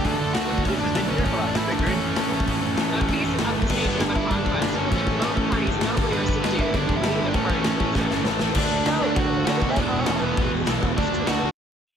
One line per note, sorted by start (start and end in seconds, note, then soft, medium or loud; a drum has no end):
0.04 0.20 D2 medium
0.04 0.17 D3 medium
0.04 0.19 A3 medium
0.04 0.19 D4 loud
0.04 0.34 A4 medium
0.04 0.36 A5 loud
0.04 kick medium
0.04 open hi-hat medium
0.19 0.34 D2 medium
0.19 0.34 D3 medium
0.19 0.34 A3 medium
0.19 0.33 D4 medium
0.33 0.50 D2 medium
0.33 0.47 D3 medium
0.33 0.49 A3 loud
0.33 0.49 D4 loud
0.33 0.64 F#4 medium
0.33 0.62 F#5 medium
0.33 snare loud
0.33 open hi-hat medium
0.49 0.65 D2 medium
0.49 0.63 D3 loud
0.49 0.64 A3 loud
0.49 0.62 D4 loud
0.58 kick medium
0.63 0.80 D2 medium
0.63 0.78 D3 medium
0.63 0.79 A3 medium
0.63 0.78 D4 medium
0.63 0.78 C#5 medium
0.63 kick medium
0.63 open hi-hat medium
0.68 0.80 C#4 medium
0.79 0.96 D2 medium
0.79 0.94 D3 medium
0.79 0.94 A3 medium
0.79 0.93 D4 medium
0.79 1.09 D4 medium
0.79 1.09 D5 loud
0.94 1.11 B1 medium
0.94 1.08 D3 loud
0.94 1.09 A3 loud
0.94 1.08 D4 loud
0.94 snare loud
0.94 open hi-hat medium
1.09 1.26 G1 medium
1.09 1.24 D3 medium
1.09 1.25 A3 medium
1.09 1.46 C#4 medium
1.09 1.25 D4 medium
1.09 1.49 C#5 loud
1.18 kick medium
1.24 1.41 A1 medium
1.24 1.41 A2 medium
1.24 1.40 E3 loud
1.24 1.40 A3 loud
1.24 kick medium
1.24 open hi-hat medium
1.40 1.57 A1 loud
1.40 1.55 A2 medium
1.40 1.55 E3 medium
1.40 1.56 A3 loud
1.47 1.56 D4 medium
1.47 1.55 D5 medium
1.55 1.72 A1 medium
1.55 1.71 A2 medium
1.55 1.70 E3 medium
1.55 1.69 A3 loud
1.55 1.71 E4 medium
1.55 1.70 E5 medium
1.55 snare loud
1.55 open hi-hat medium
1.70 1.87 A1 medium
1.70 1.84 A2 medium
1.70 1.85 E3 loud
1.70 1.85 A3 loud
1.70 1.86 D4 medium
1.70 1.86 D5 medium
1.79 kick medium
1.85 2.16 A1 medium
1.85 2.01 A2 medium
1.85 2.00 E3 medium
1.85 1.99 A3 medium
1.85 3.36 C#4 medium
1.85 3.35 C#5 medium
1.85 kick medium
1.85 open hi-hat medium
2.00 2.14 A2 medium
2.00 2.15 E3 medium
2.00 2.15 A3 medium
2.15 2.31 A1 medium
2.15 2.30 A2 loud
2.15 2.30 E3 loud
2.15 2.30 A3 loud
2.15 snare loud
2.15 open hi-hat medium
2.31 2.47 A1 medium
2.31 2.44 A2 medium
2.31 2.45 E3 medium
2.31 2.45 A3 medium
2.40 kick medium
2.45 2.63 A1 medium
2.45 2.62 A2 medium
2.45 2.61 E3 medium
2.45 2.60 A3 loud
2.45 kick medium
2.45 open hi-hat medium
2.61 2.78 A1 medium
2.61 2.76 A2 medium
2.61 2.76 E3 medium
2.61 2.77 A3 medium
2.77 2.93 A1 medium
2.77 2.93 A2 medium
2.77 2.92 E3 loud
2.77 2.92 A3 loud
2.77 snare loud
2.77 open hi-hat medium
2.93 3.09 A1 medium
2.93 3.06 A2 medium
2.93 3.07 E3 medium
2.93 3.07 A3 loud
3.01 kick medium
3.08 3.23 A1 medium
3.08 3.22 A2 medium
3.08 3.22 E3 medium
3.08 3.21 A3 medium
3.08 kick medium
3.08 open hi-hat soft
3.23 3.39 A1 medium
3.23 3.38 A2 medium
3.23 3.38 E3 medium
3.23 3.39 A3 loud
3.39 3.54 G1 medium
3.39 3.54 A2 loud
3.39 3.53 E3 loud
3.39 3.52 A3 loud
3.39 snare loud
3.39 open hi-hat medium
3.53 3.70 F#1 medium
3.53 3.68 A2 medium
3.53 3.69 E3 medium
3.53 3.68 A3 medium
3.62 kick medium
3.68 3.84 G1 medium
3.68 3.84 G2 medium
3.68 3.84 D3 loud
3.68 3.83 G3 loud
3.68 3.98 B3 medium
3.68 3.99 B4 loud
3.68 kick loud
3.68 crash loud
3.68 crash medium
3.85 3.99 G1 medium
3.85 3.99 G2 medium
3.85 4.00 D3 medium
3.85 4.00 G3 loud
3.85 kick medium
4.00 4.14 G1 medium
4.00 4.15 G2 medium
4.00 4.15 D3 loud
4.00 4.14 G3 medium
4.00 snare loud
4.00 crash medium
4.15 4.29 G1 medium
4.15 4.29 G2 medium
4.15 4.30 D3 medium
4.15 4.31 G3 loud
4.15 4.30 E4 medium
4.15 4.30 E5 loud
4.15 kick medium
4.30 4.45 G1 medium
4.30 4.46 G2 medium
4.30 4.45 D3 medium
4.30 4.45 G3 medium
4.30 4.74 D4 medium
4.30 4.77 D5 medium
4.30 kick medium
4.30 crash medium
4.46 4.60 E1 medium
4.46 4.59 G2 medium
4.46 4.60 D3 loud
4.46 4.60 G3 loud
4.46 kick medium
4.61 4.75 G1 medium
4.61 4.75 G2 medium
4.61 4.75 D3 medium
4.61 4.74 G3 medium
4.61 snare loud
4.61 crash medium
4.75 4.90 G1 medium
4.75 4.91 G2 medium
4.75 4.90 D3 medium
4.75 4.90 G3 medium
4.75 5.65 C#4 medium
4.75 5.64 C#5 medium
4.90 5.05 A1 medium
4.90 5.05 A2 medium
4.90 5.05 E3 loud
4.90 5.04 A3 loud
4.90 kick loud
4.90 crash medium
5.05 5.21 A1 medium
5.05 5.20 A2 medium
5.05 5.21 E3 medium
5.05 5.21 A3 medium
5.05 kick medium
5.21 5.36 A1 medium
5.21 5.36 A2 loud
5.21 5.36 E3 loud
5.21 5.35 A3 loud
5.21 snare loud
5.21 crash medium
5.36 5.51 A1 medium
5.36 5.50 A2 medium
5.36 5.51 E3 loud
5.36 5.52 A3 loud
5.36 kick medium
5.51 5.66 A1 medium
5.51 5.66 A2 medium
5.51 5.65 E3 medium
5.51 5.65 A3 loud
5.51 kick medium
5.51 crash medium
5.66 5.81 G1 medium
5.66 5.80 A2 loud
5.66 5.81 E3 loud
5.66 5.81 A3 loud
5.66 kick medium
5.81 5.97 A1 medium
5.81 5.96 A2 medium
5.81 5.96 E3 medium
5.81 5.97 A3 loud
5.81 snare loud
5.81 crash medium
5.95 6.12 G1 medium
5.95 6.11 G2 loud
5.95 6.10 D3 medium
5.95 6.10 G3 loud
5.95 kick loud
5.95 crash medium
6.11 6.27 G1 medium
6.11 6.25 G2 medium
6.11 6.26 D3 medium
6.11 6.26 G3 loud
6.11 6.56 B3 medium
6.11 6.60 B4 medium
6.11 crash medium
6.26 6.43 G1 medium
6.26 6.41 G2 medium
6.26 6.41 D3 medium
6.26 6.40 G3 loud
6.26 kick medium
6.41 6.55 G2 medium
6.41 6.55 D3 medium
6.41 6.55 G3 loud
6.41 snare loud
6.41 crash medium
6.45 6.58 G1 medium
6.56 6.73 G1 loud
6.56 6.72 G2 medium
6.56 6.71 D3 loud
6.56 6.71 G3 loud
6.56 kick medium
6.61 6.74 E4 medium
6.61 6.74 E5 loud
6.72 6.88 G1 medium
6.72 6.86 G2 medium
6.72 6.87 D3 medium
6.72 6.87 G3 medium
6.72 6.96 D4 medium
6.72 6.98 D5 medium
6.72 kick medium
6.72 crash medium
6.87 7.03 E1 medium
6.87 7.03 G2 loud
6.87 7.03 D3 loud
6.87 7.02 G3 loud
6.87 kick medium
6.96 7.25 E4 medium
6.96 7.28 E5 loud
7.03 7.19 G1 medium
7.03 7.17 G2 medium
7.03 7.17 D3 medium
7.03 7.18 G3 loud
7.03 snare loud
7.03 crash medium
7.18 7.34 G1 medium
7.18 7.33 G2 medium
7.18 7.33 D3 medium
7.18 7.33 G3 medium
7.27 7.34 D4 medium
7.27 7.35 D5 medium
7.33 7.48 A1 medium
7.33 7.49 A2 loud
7.33 7.48 E3 loud
7.33 7.47 A3 loud
7.33 8.22 C#4 medium
7.33 8.22 C#5 medium
7.33 kick loud
7.33 crash medium
7.49 7.64 A1 medium
7.49 7.62 A2 medium
7.49 7.63 E3 medium
7.49 7.63 A3 loud
7.49 kick medium
7.63 7.79 A1 medium
7.63 7.78 A2 medium
7.63 7.78 E3 loud
7.63 7.77 A3 loud
7.63 snare loud
7.63 crash medium
7.78 7.94 A1 medium
7.78 7.92 A2 medium
7.78 7.93 E3 loud
7.78 7.94 A3 loud
7.78 kick medium
7.94 8.09 A1 medium
7.94 8.08 A2 medium
7.94 8.08 E3 medium
7.94 8.07 A3 medium
7.94 kick medium
7.94 snare medium
8.08 8.24 G1 medium
8.08 8.23 A2 medium
8.08 8.23 E3 medium
8.08 8.24 A3 loud
8.08 snare medium
8.24 8.40 A1 medium
8.24 8.40 A2 medium
8.24 8.39 E3 loud
8.24 8.38 A3 loud
8.24 snare medium
8.39 8.55 A1 medium
8.39 8.55 A2 medium
8.39 8.55 E3 medium
8.39 8.54 A3 medium
8.39 snare medium
8.55 8.65 D2 medium
8.55 8.83 D3 medium
8.55 8.84 A3 loud
8.55 8.85 D4 loud
8.55 8.85 D4 medium
8.55 8.85 D5 loud
8.55 kick loud
8.55 crash loud
8.55 crash medium
8.71 8.81 D2 loud
8.85 8.95 D2 medium
8.85 9.00 D3 medium
8.85 9.00 A3 medium
8.85 8.99 D4 loud
8.85 snare loud
8.85 crash medium
9.00 9.11 D2 medium
9.00 9.15 D3 medium
9.00 9.15 A3 medium
9.00 9.15 D4 medium
9.00 9.16 D4 medium
9.00 9.17 D5 loud
9.15 9.26 D2 medium
9.15 9.45 D3 medium
9.15 9.45 A3 loud
9.15 9.46 D4 loud
9.15 9.44 F#4 medium
9.15 9.47 F#5 medium
9.15 kick loud
9.15 crash medium
9.32 9.42 D2 medium
9.46 9.62 D3 medium
9.46 9.56 D3 medium
9.46 9.62 A3 loud
9.46 9.60 D4 loud
9.46 9.68 F#4 medium
9.46 9.70 F#5 medium
9.46 snare loud
9.46 crash medium
9.62 9.71 B2 medium
9.62 9.76 D3 medium
9.62 9.76 A3 medium
9.62 9.76 D4 medium
9.62 kick medium
9.70 9.77 E4 medium
9.70 9.78 E5 medium
9.76 9.86 E1 medium
9.76 10.06 E2 loud
9.76 10.06 B2 loud
9.76 10.07 E3 loud
9.76 9.98 D4 medium
9.76 10.00 D5 medium
9.76 kick loud
9.76 crash medium
9.94 10.02 E1 loud
10.00 10.21 C#4 medium
10.00 10.21 C#5 loud
10.06 10.17 E1 medium
10.06 10.23 E2 loud
10.06 10.21 B2 loud
10.06 10.21 E3 loud
10.06 snare loud
10.06 crash medium
10.21 10.31 E1 loud
10.21 10.36 E2 medium
10.21 10.37 B2 medium
10.21 10.38 E3 medium
10.21 10.51 B3 medium
10.21 10.50 B4 medium
10.37 10.47 E1 loud
10.37 10.66 E2 medium
10.37 10.67 B2 loud
10.37 10.67 E3 loud
10.37 kick loud
10.37 crash medium
10.53 10.62 E1 medium
10.67 10.77 B1 medium
10.67 10.82 E2 loud
10.67 10.81 B2 medium
10.67 10.81 E3 loud
10.67 snare loud
10.67 crash medium
10.82 10.92 E1 loud
10.82 10.97 E2 medium
10.82 10.96 B2 medium
10.82 10.96 E3 medium
10.82 kick medium
10.96 11.08 D2 medium
10.96 11.26 D3 loud
10.96 11.26 A3 loud
10.96 11.25 D4 medium
10.96 11.27 D4 loud
10.96 11.28 D5 loud
10.96 kick loud
10.96 crash medium
11.13 11.22 D2 loud
11.27 11.38 D2 medium
11.27 11.42 D3 medium
11.27 11.41 A3 loud
11.27 11.41 D4 loud
11.27 11.51 F#4 medium
11.27 11.51 F#5 loud
11.27 snare loud
11.27 crash medium
11.42 11.51 D2 medium
11.42 11.51 D3 medium
11.42 11.51 A3 loud
11.42 11.51 D4 loud